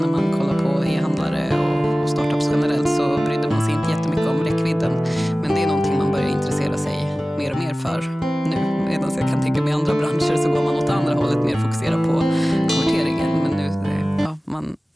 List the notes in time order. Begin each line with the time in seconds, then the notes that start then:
Already playing: E3 E4
0.18 G3
0.51 E3
0.86 C4
1.18 E3
1.50 D3 F4
1.84 A3
2.18 D4
2.51 A3
2.85 F4
3.17 A3
3.50 A2 E4
3.83 E3
4.17 A3
4.50 E3
4.83 B2
5.16 A2
5.49 G2 G4
5.84 D3
6.17 B3
6.51 D3
6.86 D4
7.19 D3
7.53 C3
7.87 E3
8.22 C4
8.56 G3
9.21 C3
9.55 D3
9.88 A3
10.21 F4
10.55 D4
10.88 C3
11.21 B2
11.54 A2
11.87 E3
12.21 C4
12.52 G3
12.69 A3
12.87 E4
13.19 C4
13.52 G2
13.85 D3
14.19 D4